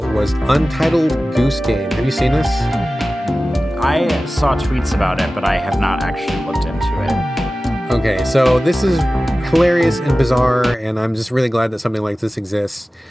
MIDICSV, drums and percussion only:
0, 0, Header, 1, 2, 480
1, 0, Start_track
1, 0, Tempo, 545455
1, 1205, Time_signature, 4, 2, 24, 8
1, 9452, End_track
2, 0, Start_track
2, 0, Title_t, "Drums"
2, 5, Note_on_c, 9, 42, 77
2, 93, Note_off_c, 9, 42, 0
2, 244, Note_on_c, 9, 36, 93
2, 246, Note_on_c, 9, 42, 76
2, 332, Note_off_c, 9, 36, 0
2, 334, Note_off_c, 9, 42, 0
2, 483, Note_on_c, 9, 36, 100
2, 483, Note_on_c, 9, 42, 73
2, 485, Note_on_c, 9, 45, 92
2, 485, Note_on_c, 9, 56, 67
2, 571, Note_off_c, 9, 36, 0
2, 571, Note_off_c, 9, 42, 0
2, 573, Note_off_c, 9, 45, 0
2, 573, Note_off_c, 9, 56, 0
2, 726, Note_on_c, 9, 38, 107
2, 726, Note_on_c, 9, 42, 76
2, 814, Note_off_c, 9, 38, 0
2, 814, Note_off_c, 9, 42, 0
2, 965, Note_on_c, 9, 42, 69
2, 966, Note_on_c, 9, 47, 64
2, 1053, Note_off_c, 9, 42, 0
2, 1054, Note_off_c, 9, 47, 0
2, 1204, Note_on_c, 9, 36, 119
2, 1204, Note_on_c, 9, 42, 83
2, 1292, Note_off_c, 9, 36, 0
2, 1292, Note_off_c, 9, 42, 0
2, 1444, Note_on_c, 9, 42, 72
2, 1532, Note_off_c, 9, 42, 0
2, 1681, Note_on_c, 9, 42, 64
2, 1683, Note_on_c, 9, 38, 118
2, 1769, Note_off_c, 9, 42, 0
2, 1771, Note_off_c, 9, 38, 0
2, 1924, Note_on_c, 9, 36, 89
2, 1924, Note_on_c, 9, 42, 76
2, 2012, Note_off_c, 9, 36, 0
2, 2012, Note_off_c, 9, 42, 0
2, 2164, Note_on_c, 9, 36, 95
2, 2165, Note_on_c, 9, 42, 78
2, 2252, Note_off_c, 9, 36, 0
2, 2253, Note_off_c, 9, 42, 0
2, 2404, Note_on_c, 9, 42, 72
2, 2406, Note_on_c, 9, 45, 94
2, 2406, Note_on_c, 9, 56, 67
2, 2492, Note_off_c, 9, 42, 0
2, 2494, Note_off_c, 9, 45, 0
2, 2494, Note_off_c, 9, 56, 0
2, 2646, Note_on_c, 9, 42, 76
2, 2647, Note_on_c, 9, 38, 107
2, 2734, Note_off_c, 9, 42, 0
2, 2735, Note_off_c, 9, 38, 0
2, 2884, Note_on_c, 9, 42, 69
2, 2886, Note_on_c, 9, 47, 64
2, 2972, Note_off_c, 9, 42, 0
2, 2974, Note_off_c, 9, 47, 0
2, 3125, Note_on_c, 9, 36, 123
2, 3125, Note_on_c, 9, 42, 79
2, 3213, Note_off_c, 9, 36, 0
2, 3213, Note_off_c, 9, 42, 0
2, 3364, Note_on_c, 9, 42, 72
2, 3452, Note_off_c, 9, 42, 0
2, 3486, Note_on_c, 9, 47, 91
2, 3574, Note_off_c, 9, 47, 0
2, 3603, Note_on_c, 9, 42, 63
2, 3605, Note_on_c, 9, 38, 121
2, 3691, Note_off_c, 9, 42, 0
2, 3693, Note_off_c, 9, 38, 0
2, 3844, Note_on_c, 9, 36, 91
2, 3846, Note_on_c, 9, 42, 76
2, 3932, Note_off_c, 9, 36, 0
2, 3934, Note_off_c, 9, 42, 0
2, 4084, Note_on_c, 9, 36, 96
2, 4086, Note_on_c, 9, 42, 77
2, 4172, Note_off_c, 9, 36, 0
2, 4174, Note_off_c, 9, 42, 0
2, 4323, Note_on_c, 9, 36, 101
2, 4323, Note_on_c, 9, 42, 75
2, 4325, Note_on_c, 9, 45, 91
2, 4325, Note_on_c, 9, 56, 68
2, 4411, Note_off_c, 9, 36, 0
2, 4411, Note_off_c, 9, 42, 0
2, 4413, Note_off_c, 9, 45, 0
2, 4413, Note_off_c, 9, 56, 0
2, 4566, Note_on_c, 9, 38, 105
2, 4566, Note_on_c, 9, 42, 78
2, 4654, Note_off_c, 9, 38, 0
2, 4654, Note_off_c, 9, 42, 0
2, 4806, Note_on_c, 9, 42, 67
2, 4807, Note_on_c, 9, 56, 63
2, 4894, Note_off_c, 9, 42, 0
2, 4895, Note_off_c, 9, 56, 0
2, 5045, Note_on_c, 9, 36, 125
2, 5045, Note_on_c, 9, 42, 82
2, 5133, Note_off_c, 9, 36, 0
2, 5133, Note_off_c, 9, 42, 0
2, 5286, Note_on_c, 9, 42, 70
2, 5374, Note_off_c, 9, 42, 0
2, 5524, Note_on_c, 9, 42, 64
2, 5526, Note_on_c, 9, 38, 120
2, 5612, Note_off_c, 9, 42, 0
2, 5614, Note_off_c, 9, 38, 0
2, 5765, Note_on_c, 9, 36, 92
2, 5768, Note_on_c, 9, 42, 79
2, 5853, Note_off_c, 9, 36, 0
2, 5856, Note_off_c, 9, 42, 0
2, 6005, Note_on_c, 9, 36, 97
2, 6008, Note_on_c, 9, 42, 76
2, 6093, Note_off_c, 9, 36, 0
2, 6096, Note_off_c, 9, 42, 0
2, 6246, Note_on_c, 9, 42, 74
2, 6248, Note_on_c, 9, 45, 92
2, 6248, Note_on_c, 9, 56, 66
2, 6334, Note_off_c, 9, 42, 0
2, 6336, Note_off_c, 9, 45, 0
2, 6336, Note_off_c, 9, 56, 0
2, 6487, Note_on_c, 9, 38, 103
2, 6487, Note_on_c, 9, 42, 78
2, 6575, Note_off_c, 9, 38, 0
2, 6575, Note_off_c, 9, 42, 0
2, 6725, Note_on_c, 9, 42, 68
2, 6726, Note_on_c, 9, 47, 66
2, 6813, Note_off_c, 9, 42, 0
2, 6814, Note_off_c, 9, 47, 0
2, 6965, Note_on_c, 9, 36, 127
2, 6966, Note_on_c, 9, 42, 83
2, 7053, Note_off_c, 9, 36, 0
2, 7054, Note_off_c, 9, 42, 0
2, 7204, Note_on_c, 9, 42, 74
2, 7292, Note_off_c, 9, 42, 0
2, 7442, Note_on_c, 9, 42, 65
2, 7444, Note_on_c, 9, 38, 121
2, 7530, Note_off_c, 9, 42, 0
2, 7532, Note_off_c, 9, 38, 0
2, 7685, Note_on_c, 9, 42, 80
2, 7773, Note_off_c, 9, 42, 0
2, 7925, Note_on_c, 9, 36, 101
2, 7927, Note_on_c, 9, 42, 77
2, 8013, Note_off_c, 9, 36, 0
2, 8015, Note_off_c, 9, 42, 0
2, 8164, Note_on_c, 9, 36, 105
2, 8164, Note_on_c, 9, 42, 72
2, 8166, Note_on_c, 9, 45, 94
2, 8166, Note_on_c, 9, 56, 68
2, 8252, Note_off_c, 9, 36, 0
2, 8252, Note_off_c, 9, 42, 0
2, 8254, Note_off_c, 9, 45, 0
2, 8254, Note_off_c, 9, 56, 0
2, 8407, Note_on_c, 9, 42, 77
2, 8408, Note_on_c, 9, 38, 108
2, 8495, Note_off_c, 9, 42, 0
2, 8496, Note_off_c, 9, 38, 0
2, 8647, Note_on_c, 9, 42, 68
2, 8648, Note_on_c, 9, 47, 65
2, 8735, Note_off_c, 9, 42, 0
2, 8736, Note_off_c, 9, 47, 0
2, 8886, Note_on_c, 9, 36, 127
2, 8886, Note_on_c, 9, 42, 83
2, 8974, Note_off_c, 9, 36, 0
2, 8974, Note_off_c, 9, 42, 0
2, 9127, Note_on_c, 9, 42, 72
2, 9215, Note_off_c, 9, 42, 0
2, 9364, Note_on_c, 9, 42, 65
2, 9366, Note_on_c, 9, 38, 119
2, 9452, Note_off_c, 9, 38, 0
2, 9452, Note_off_c, 9, 42, 0
2, 9452, End_track
0, 0, End_of_file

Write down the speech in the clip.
was Untitled Goose Game. Have you seen this? I saw tweets about it, but I have not actually looked into it. Okay, so this is hilarious and bizarre, and I'm just really glad that something like this exists.